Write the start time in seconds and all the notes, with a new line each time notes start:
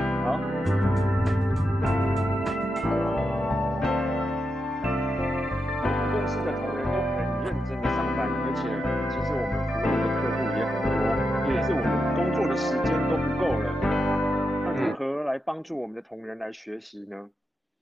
Already playing: C2 C3 E3 G3 B3 C4 D4 E4 G4 B4 G5 B5 E6
0.42 G#4
0.49 A4
0.81 B1 G3 B3 C4 E4 G4
0.91 A4
1.17 D#1
1.49 E1 G4
1.82 F1 G3 A3 C4 E4 F4 A4 E5 A5 E6
2.18 E4
2.82 A1 A2 G3 A#3 C#4 E4 G4 A4 G5 C#6
3.17 C2 E5
3.51 C#2 A5
3.82 D2 D3 F3 C4 D4 F4 A4 C5 D5 E5 C6 D6
4.82 C2 C4 D4 F4 A4 D5 E5
5.18 F1 F3 C4 D5 E5
5.51 F#1 C5
5.68 A4
5.82 G1 G2 A3 B3 D4 F4 G4 B4 G5 B5
6.53 G4
6.83 F1 B3 D4 F4 G4 C5
6.93 D5
7.18 A#1
7.52 B1
7.83 C2 C3 E3 B3 C4 D4 E4 G4 B4 E5 G5
8.19 G4
8.35 B4
8.52 A4
8.69 B4
8.84 B1 C4 E4 G4 B4 C5
9.02 C5
9.18 G1 B4
9.35 B4
9.52 G#1 C5
9.68 D5
9.83 A1 A2 G3 A3 C4 E4 G4 G#4 B4 E5 A5
9.92 A4
10.01 C5
10.18 D5
10.35 E5
10.50 C5
10.67 D5
10.83 G1 A3 C4 E4 G4 G#4 E5
10.93 A4
11.17 C2 C5
11.50 C#2 D5
11.77 D5
11.83 D2 D3 F3 A3 C4 D4 F4 A4 C5 D5
12.10 D#5
12.18 E5
12.50 D5
12.67 C5
12.83 C2 F3 A3 C4 D4 F4 A4 D5 E5
13.17 F1 D5
13.50 F#1 C5
13.82 G1 G2 G3 B3 D4 G4 A4 B4 G5 B5 D6
13.91 B4
14.00 G4
14.16 B4
14.33 A4
14.50 B4
14.65 A4
14.81 F#3 A#3 C4 G#4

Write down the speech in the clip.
好。我们公司的同仁都很认真的上班，而且其实我们服务的客户也很多，嗯、但是我们工作的时间都不够了，那如何来帮助我们的同仁来学习呢？